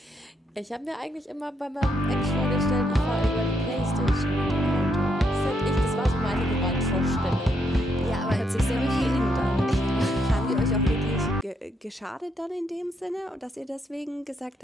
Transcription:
1.82 fingered electric bass G1, overdriven electric guitar G2 D3 G3 B3 D4 G4, kick
2.11 trumpet G4
2.24 fingered electric bass G1, trumpet E4
2.42 trumpet D4
2.65 fingered electric bass G1
2.93 fingered electric bass A1, overdriven electric guitar A2 E3 C4 E4, trumpet E4, kick
2.97 overdriven electric guitar A4
3.24 kick
3.35 fingered electric bass A1
3.78 fingered electric bass A1
4.05 fingered electric bass G1, overdriven electric guitar G2 D3 G3 B3 D4, kick
4.10 overdriven electric guitar G4
4.35 trumpet G4
4.49 fingered electric bass G1, trumpet E4
4.92 fingered electric bass G1, trumpet F4
5.19 fingered electric bass G1, overdriven electric guitar G2 D3 G3 B3 D4, kick
5.23 overdriven electric guitar G4, trumpet G4
5.50 trumpet A4
5.61 fingered electric bass G1
5.77 kick
6.04 fingered electric bass F1, overdriven electric guitar F3 C4 F4 A4, kick
6.33 fingered electric bass F1
6.74 fingered electric bass F1
7.16 fingered electric bass F1, overdriven electric guitar C4 F4 A4
7.20 overdriven electric guitar F3
7.32 mid tom
7.46 fingered electric bass F1, kick, mid tom
7.75 kick
7.88 fingered electric bass F1
8.30 fingered electric bass G2, mid tom
8.58 fingered electric bass C2, overdriven electric guitar C3 G3 C4 E4 G4, kick
8.86 trumpet G4
9.01 fingered electric bass C2, trumpet E4
9.18 trumpet F4
9.42 fingered electric bass C2
9.58 trumpet G4, mid tom
9.71 fingered electric bass C2, overdriven electric guitar C3 G3 C4 E4, kick
9.76 trumpet E4, overdriven electric guitar G4
10.02 mid tom
10.16 fingered electric bass C2
10.30 kick
10.58 fingered electric bass G#1, mid tom
10.84 fingered electric bass G1, overdriven electric guitar G2 D3 G3 B3 D4, kick
10.89 overdriven electric guitar G4
11.16 trumpet F4
11.29 fingered electric bass G1, trumpet G4

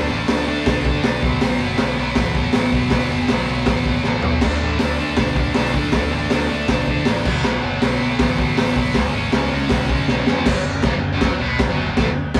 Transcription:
0.08 picked electric bass A1, distorted electric guitar D3 A3 D4
0.27 picked electric bass D2, distorted electric guitar D3 A3 D4, snare, open hi-hat
0.46 picked electric bass D2, distorted electric guitar D3 A3 D4
0.65 picked electric bass B1, distorted electric guitar D3 A3 D4, kick, snare, open hi-hat
0.84 distorted electric guitar D3 A3 D4, kick
1.03 picked electric bass B1, distorted electric guitar D3 A3 D4, snare, open hi-hat
1.21 picked electric bass B1, distorted electric guitar B2 F#3 B3, kick
1.40 picked electric bass B1, distorted electric guitar B2 F#3 B3, snare, open hi-hat
1.60 picked electric bass F#1, distorted electric guitar B2 F#3 B3
1.78 picked electric bass B1, distorted electric guitar B2 F#3 B3, snare, open hi-hat
1.98 picked electric bass B1, distorted electric guitar B2 F#3 B3
2.15 picked electric bass A1, distorted electric guitar B2 F#3 B3, kick, snare, open hi-hat
2.35 distorted electric guitar B2 F#3 B3, kick
2.53 picked electric bass A1, distorted electric guitar B2 F#3 B3, snare, open hi-hat
2.73 picked electric bass B1, distorted electric guitar B2 F#3 B3, kick
2.90 picked electric bass B1, distorted electric guitar B2 F#3 B3, kick, snare, open hi-hat
3.10 picked electric bass F#1, distorted electric guitar B2 F#3 B3
3.28 picked electric bass B1, distorted electric guitar B2 F#3 B3, snare, open hi-hat
3.48 picked electric bass B1, distorted electric guitar B2 F#3 B3
3.66 picked electric bass A1, distorted electric guitar B2 F#3 B3, kick, snare, open hi-hat
3.85 distorted electric guitar B2 F#3 B3, kick
4.03 picked electric bass A1, distorted electric guitar B2 F#3 B3, snare
4.22 picked electric bass B1, distorted electric guitar B2 F#3 B3, floor tom
4.40 picked electric bass D2, distorted electric guitar D3 A3 D4, kick, snare, crash
4.59 picked electric bass A1, distorted electric guitar D3 A3 D4
4.79 picked electric bass D2, distorted electric guitar D3 A3 D4, snare, open hi-hat
4.97 picked electric bass D2, distorted electric guitar D3 A3 D4
5.16 picked electric bass B1, distorted electric guitar D3 A3 D4, kick, snare, open hi-hat
5.35 distorted electric guitar D3 A3 D4, kick
5.54 picked electric bass B1, distorted electric guitar D3 A3 D4, snare, open hi-hat
5.73 picked electric bass D2, distorted electric guitar D3 A3 D4, kick
5.92 picked electric bass D2, distorted electric guitar D3 A3 D4, kick, snare, open hi-hat
6.11 picked electric bass A1, distorted electric guitar D3 A3 D4
6.30 picked electric bass D2, distorted electric guitar D3 A3 D4, snare, open hi-hat
6.49 picked electric bass D2, distorted electric guitar D3 A3 D4
6.68 picked electric bass B1, distorted electric guitar D3 A3 D4, kick, snare, open hi-hat
6.88 distorted electric guitar D3 A3 D4, kick
7.05 picked electric bass A1, distorted electric guitar D3 A3 D4, snare, open hi-hat
7.25 picked electric bass B1, distorted electric guitar B2 F#3 B3, kick, crash
7.44 picked electric bass B1, distorted electric guitar B2 F#3 B3, snare
7.64 picked electric bass F#1, distorted electric guitar B2 F#3 B3
7.81 picked electric bass B1, distorted electric guitar B2 F#3 B3, snare, open hi-hat
8.00 picked electric bass B1, distorted electric guitar B2 F#3 B3
8.19 picked electric bass A1, distorted electric guitar B2 F#3 B3, kick, snare, open hi-hat
8.38 distorted electric guitar B2 F#3 B3, kick
8.56 picked electric bass A1, distorted electric guitar B2 F#3 B3, snare, open hi-hat
8.74 picked electric bass B1, distorted electric guitar B2 F#3 B3, kick
8.94 picked electric bass C#2, distorted electric guitar C#3 G#3 C#4, kick, snare, open hi-hat
9.13 picked electric bass G#1, distorted electric guitar C#3 G#3 C#4
9.31 picked electric bass C#2, distorted electric guitar C#3 G#3 C#4, snare, open hi-hat
9.50 picked electric bass C#2, distorted electric guitar C#3 G#3 C#4
9.69 picked electric bass B1, distorted electric guitar C#3 G#3 C#4, kick, snare, open hi-hat
9.89 distorted electric guitar C#3 G#3 C#4, kick
10.07 picked electric bass B1, distorted electric guitar C#3 G#3 C#4, snare
10.26 picked electric bass F2, distorted electric guitar C#3 G#3 C#4, snare
10.46 picked electric bass F#1, distorted electric guitar F#2 F#3, kick, snare, crash
10.55 muted distorted electric guitar stroke, muted picked electric bass stroke
10.65 picked electric bass F#1, distorted electric guitar F#2
10.83 picked electric bass E1, distorted electric guitar E2 E3, kick, snare, crash
10.94 picked electric bass F#1, distorted electric guitar F#2
11.13 picked electric bass F#1, distorted electric guitar F#2 F#3
11.21 kick, snare, crash
11.32 muted distorted electric guitar stroke, muted picked electric bass stroke
11.40 picked electric bass B1, distorted electric guitar B2 B3
11.59 muted picked electric bass stroke, muted distorted electric guitar stroke, kick, snare, crash
11.69 picked electric bass F#1, distorted electric guitar F#2 F#3
11.88 picked electric bass F#1, distorted electric guitar F#2
11.97 picked electric bass A1, distorted electric guitar A2 A3, kick, snare, crash
12.06 picked electric bass F#1, distorted electric guitar F#2
12.34 kick, snare, crash

